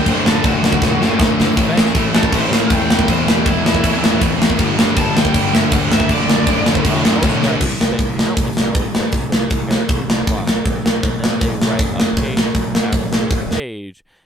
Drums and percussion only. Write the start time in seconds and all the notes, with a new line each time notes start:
0.06 kick, crash
0.26 snare
0.44 kick, crash
0.64 snare
0.72 kick
0.82 kick, snare
1.02 snare
1.20 kick, snare
1.40 snare
1.57 kick, crash
1.78 snare
1.95 kick, crash
2.15 snare
2.23 kick
2.32 kick, crash
2.53 snare
2.70 kick, crash
2.90 snare
2.99 kick
3.08 kick, crash
3.28 snare
3.46 kick, crash
3.66 snare
3.74 kick
3.84 kick, crash
4.04 snare
4.21 kick, crash
4.42 snare
4.50 kick
4.59 kick, crash
4.79 snare
4.97 kick, crash
5.17 snare
5.25 kick
5.34 kick, crash
5.55 snare
5.72 kick, crash
5.92 snare
6.00 kick
6.09 kick, crash
6.29 snare
6.47 kick, crash
6.66 snare
6.75 kick
6.85 kick, crash
7.05 snare
7.23 kick, crash
7.43 snare
7.61 kick, crash
7.81 snare
7.99 kick, open hi-hat
8.19 snare
8.37 kick, open hi-hat
8.57 snare
8.75 kick, open hi-hat
8.95 snare
9.12 kick, open hi-hat
9.32 snare
9.50 kick, open hi-hat
9.71 snare
9.89 kick, open hi-hat
10.10 snare
10.27 kick, open hi-hat
10.47 snare
10.66 kick, open hi-hat
10.86 snare
11.03 kick, open hi-hat
11.24 snare
11.41 kick, open hi-hat
11.62 snare
11.79 kick, open hi-hat
12.00 snare
12.17 kick, open hi-hat
12.37 snare
12.55 kick, open hi-hat
12.75 snare
12.92 kick, open hi-hat
13.13 snare
13.31 kick, open hi-hat
13.51 snare